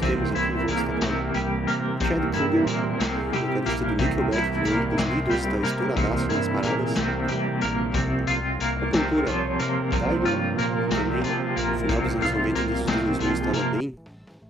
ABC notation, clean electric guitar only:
X:1
M:6/8
L:1/8
Q:3/8=61
K:none
V:1 name="Clean electric guitar" clef=bass
C, E _B, C, G, B, | C, E _B, C, G, B, | C, E _B, C, G, B, | C, E _B, C, G, B, |
C, F _B, C, F, B, | C, F _B, C, F, B, | C, F _B, C, F, B, |]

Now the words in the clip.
temos aqui, vou destacar Chad Kruger, vocalista do Nickelback, que no ano de 2002 estava estouradaço nas paradas. A cantora Dido, que também no final dos anos 90 e início dos 2000 estava bem